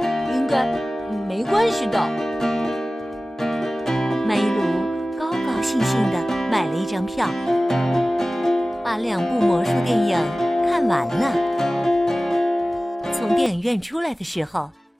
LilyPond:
\new Staff \with { instrumentName = "Steel-string acoustic guitar" } { \time 4/4 \key ees \mixolydian \tempo 4 = 124 <ees bes ees' g'>8 <bes ees' g'>8 <ees bes ees' g'>8 <bes ees' g'>4. <ees bes ees' g'>8 <bes ees' g'>8 | <ees bes ees' g'>8 <bes ees' g'>8 <ees bes ees' g'>8 <bes ees' g'>4. <ees bes ees' g'>8 <bes ees' g'>8 | <c g c' e' g'>8 <c' e' g'>8 <g c' e' g'>8 <c' e' g'>4. <g c' e' g'>8 <c' e' g'>8 | <c g c' e' g'>8 <c' e' g'>8 <g c' e' g'>8 <c' e' g'>4. <g c' e' g'>8 <f aes c' f'>8 |
<f, c f aes c' f'>8 <f aes c' f'>8 <f aes c' f'>8 <f aes c' f'>4. <f aes c' f'>8 <f aes c' f'>8 | <f, c f aes c' f'>8 <f aes c' f'>8 <f aes c' f'>8 <f aes c' f'>4. <f aes c' f'>8 <f aes c' f'>8 | <des f aes des' f'>8 <aes des' f'>8 <f aes des' f'>8 <aes des' f'>4. <f aes des' f'>8 <aes des' f'>8 | }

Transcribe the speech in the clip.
应该没关系的。麦伊卢高高兴兴的买了一张票，把两部魔术电影看完了。从电影院出来的时候，